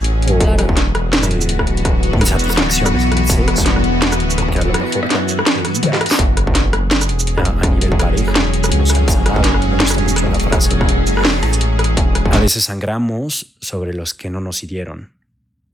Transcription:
Already playing: A1 F#3 C#4 G#4
0.04 closed hi-hat
0.22 closed hi-hat
0.28 closed hi-hat
0.40 E1 E3 B3 F#4, kick, closed hi-hat
0.59 cross-stick, closed hi-hat
0.69 kick
0.77 snare, closed hi-hat
0.95 E1, cross-stick, closed hi-hat
1.13 snare, closed hi-hat
1.23 cross-stick, shaker
1.31 D1, closed hi-hat
1.41 shaker
1.49 closed hi-hat
1.59 kick, cross-stick
1.67 closed hi-hat
1.77 closed hi-hat
1.85 kick, cross-stick, closed hi-hat
2.03 closed hi-hat
2.13 kick
2.21 cross-stick, closed hi-hat
2.39 E1, closed hi-hat, shaker
2.50 cross-stick
2.57 D1, snare, closed hi-hat
2.75 closed hi-hat
2.86 cross-stick, shaker
2.93 B1
3.12 cross-stick, closed hi-hat
3.17 closed hi-hat
3.30 E1, kick, closed hi-hat
3.48 cross-stick, closed hi-hat
3.58 kick
3.66 snare, closed hi-hat
3.76 cross-stick
3.84 E1, closed hi-hat
4.02 snare, closed hi-hat
4.12 cross-stick, shaker
4.20 D1, closed hi-hat
4.30 shaker
4.38 cross-stick, closed hi-hat
4.48 kick
4.56 closed hi-hat
4.61 closed hi-hat
4.74 cross-stick, closed hi-hat
4.92 closed hi-hat
5.03 cross-stick
5.10 snare, closed hi-hat
5.28 shaker
5.39 cross-stick
5.46 snare, closed hi-hat
5.65 cross-stick, closed hi-hat
5.75 shaker
5.83 closed hi-hat, high tom
5.93 snare
6.01 cross-stick, closed hi-hat
6.06 closed hi-hat
6.11 snare
6.19 F#1 F#3 G#3 C#4 G#4, kick, closed hi-hat
6.37 cross-stick, closed hi-hat
6.47 kick
6.55 snare, closed hi-hat
6.73 F#1, cross-stick, closed hi-hat
6.91 snare, closed hi-hat
7.01 cross-stick, shaker
7.09 E1, closed hi-hat
7.20 shaker
7.27 closed hi-hat
7.38 kick, cross-stick
7.45 closed hi-hat
7.63 kick, cross-stick, closed hi-hat
7.81 closed hi-hat
7.92 kick
7.99 cross-stick, closed hi-hat
8.17 F#1, closed hi-hat, shaker
8.28 cross-stick
8.35 E1, snare, closed hi-hat
8.53 closed hi-hat
8.64 cross-stick, shaker
8.72 C#2, closed hi-hat
8.90 cross-stick, closed hi-hat
8.95 closed hi-hat
9.08 F#1, kick, closed hi-hat
9.26 cross-stick, closed hi-hat
9.36 kick
9.44 snare, closed hi-hat
9.54 cross-stick
9.62 F#1, closed hi-hat
9.80 snare, closed hi-hat
9.90 cross-stick, shaker
9.98 E1, closed hi-hat
10.08 shaker
10.16 cross-stick, closed hi-hat
10.27 kick
10.34 closed hi-hat
10.40 closed hi-hat
10.52 kick, cross-stick, closed hi-hat
10.71 closed hi-hat
10.81 kick, cross-stick
10.89 closed hi-hat
11.07 F#1, closed hi-hat, shaker
11.17 cross-stick
11.19 cross-stick
11.21 cross-stick
11.23 E1, cross-stick
11.25 cross-stick, snare
11.27 cross-stick
11.30 cross-stick
11.43 A1, cross-stick, closed hi-hat
11.53 shaker
11.61 closed hi-hat
11.79 cross-stick, closed hi-hat
11.84 closed hi-hat
11.97 E1, kick, closed hi-hat
12.15 cross-stick, closed hi-hat
12.25 kick
12.33 snare, closed hi-hat

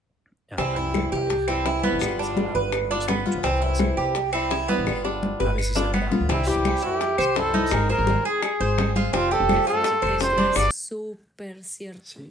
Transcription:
0.57 C2 C3 E3 G3 C4 E4, high bongo, high conga
0.76 E4, high conga
0.94 high bongo, high conga, claves
1.12 C2 G4, high conga
1.30 muted steel-string acoustic guitar stroke, high bongo, high conga
1.48 E3 G3 C4 E4, high conga, claves
1.65 E3 G3 C4 E4, high bongo, low bongo, high conga
1.83 E3 G3 B3 C4 E4, high conga
1.93 A1
2.01 G1 G3 B3 F4, high bongo, high conga, claves
2.19 D4, high bongo, high conga
2.37 high bongo, high conga
2.55 G1 B4, high conga
2.72 muted steel-string acoustic guitar stroke, high bongo, high conga, claves
2.90 B3 D4 F4, high bongo, high conga
3.08 G3 B3 F4, high bongo, low bongo, high conga, claves
3.26 B3 F4, high bongo, high conga
3.35 B1
3.43 C2 C3 E3 G3 C4 E4, high bongo
3.62 E4, high conga
3.79 high bongo, high conga, claves
3.97 C2 G4
4.15 muted steel-string acoustic guitar stroke, high bongo, high conga
4.33 E3 G3 C4 E4, high conga, claves
4.51 E3 G3 C4 E4, high bongo, low bongo, high conga
4.68 E3 G3 B3 C4 E4, high conga
4.78 A1
4.86 G1 G3 B3 F4, high bongo, claves
5.05 D4, high bongo, high conga
5.23 high conga
5.40 G1 B4, high bongo, high conga
5.58 muted steel-string acoustic guitar stroke, high conga, claves
5.76 B3 D4 F4, low bongo, high conga
5.94 G3 B3 F4, high conga, claves
6.12 B3 F4, low bongo, high conga
6.20 D2
6.29 C2 C3 E3 G3 C4 E4, high bongo, high conga
6.47 E3 G3 C4 E4 G4, high conga
6.56 C2
6.65 E3 G3 C4 E4, high bongo, high conga, claves
6.82 E4 G4, high conga
7.00 muted steel-string acoustic guitar stroke, high bongo, high conga
7.18 C2 C5, high conga, claves
7.35 E3 G3 C4 E4 A4, high bongo, low bongo, high conga
7.54 E3 G3 C4 D#4 E4, high conga
7.71 G#1 D#3 G#3 C4 G#4 A#4, high bongo, high conga, claves
7.89 G#3 C4 G#4 A#4 C5, high bongo, high conga
7.99 G#1
8.07 D#3 G#3 C4 G#4, high bongo, high conga
8.25 G#4, high conga
8.43 G#4, muted steel-string acoustic guitar stroke, high bongo, high conga, claves
8.60 G#1 C5, high bongo, high conga
8.78 D#3 G#3 C4 G#4, high bongo, low bongo, high conga, claves
8.96 G#3 C4 F4 G#4, high bongo, high conga
9.13 F1 F3 G3 C4 F4 G4, high bongo
9.31 G3 C4 G4 A4, high conga
9.40 F1
9.49 F3 G3 C4 G4, high bongo, high conga, claves
9.67 F4 A4, high conga
9.84 muted steel-string acoustic guitar stroke, high bongo, high conga
10.02 F1 C5, high conga, claves
10.20 F3 G3 C4 G4 C5, high bongo, low bongo, high conga
10.37 G3 C4 D4 G4, high conga
10.55 G1 B2 D3 G3 B3 G4 D5, high bongo, claves

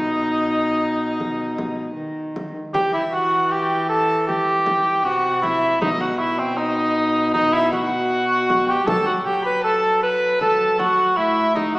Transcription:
Already playing: B2 D#4 D#5
1.20 frame drum
1.58 frame drum
1.96 D#3
2.36 frame drum
2.74 E3 G4 G5, frame drum
2.93 E4 E5
3.12 F#4 F#5
3.51 G4 G5
3.89 A4 A5
4.27 G4 G5, frame drum
4.66 frame drum
5.04 C3 F#4 F#5
5.42 E4 E5, frame drum
5.81 B2 D#4 D#5, frame drum
6.01 F#4 F#5
6.19 E4 E5
6.39 C4 C5
6.57 D#4 D#5
7.34 D#4 D#5, frame drum
7.53 E4 E5
7.73 F#4 F#5, frame drum
8.50 frame drum
8.67 G4 G5
8.87 F#3 A4 A5, frame drum
9.06 F#4 F#5
9.25 G4 G5
9.45 B4 B5
9.64 A4 A5
10.03 B4 B5
10.41 A4 A5, frame drum
10.78 F#4 F#5, frame drum
11.17 A2 E4 E5
11.55 D#4 D#5, frame drum
11.75 F#4 F#5

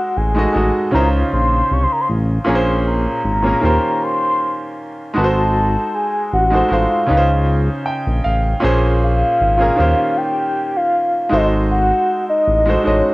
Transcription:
Already playing: G#3 D#4 F#4 A4 C5 F#5
0.17 A1 G#5
0.35 G#3 D#4 F#4 A4
0.39 D#5
0.53 A1 G#3 D#4 F#4 A4
0.57 D#5
0.91 C#2 C#3 C#4 D#4 E4 A#5
0.95 C5
1.01 F4
1.33 A#1 C6
1.71 C2 C#6
1.83 C6
1.92 A#5
2.01 C6
2.09 A1
2.45 A#1 A#2 A#3 C#4 G#4
2.49 A#4
2.55 C5
2.87 A#5
3.24 G#1
3.42 A#2 A#3 C#4 G#4
3.47 A#4
3.60 D#2 D#3 A#3 C#4 F4 G4
3.65 C5
4.03 C6
5.14 G#1 G#3 D#4 F#4 A4 A5
5.18 B4
5.24 C5
5.94 G#5
6.33 A1 F#5
6.50 G#3 D#4 F#4 A4
6.55 C5
6.69 A1 G#3 D#4 F#4 A4 F5
6.73 C5
7.06 C#2 C#3 C#4 D#4 F4
7.11 B4
7.17 C5
7.86 G5
8.07 A#1
8.24 A1 F5
8.60 A#1 A#2 A#3 C#4 G#4
8.64 C5
9.03 F5
9.40 G#1
9.57 A#2 A#3 C#4 G#4
9.62 A#4
9.76 D#2 D#3 A#3 C#4 F4 G4
9.80 C5
10.17 G5
10.76 F5
11.29 G#1 G#3 D#4 F#4 A4 D#5
11.33 C5
11.71 F#5
12.29 D#5
12.47 A1
12.66 G#3 D#4 F#4 A4
12.70 C5
12.83 A1 G#3 D#4 F#4 A4 C#5
12.87 D#5

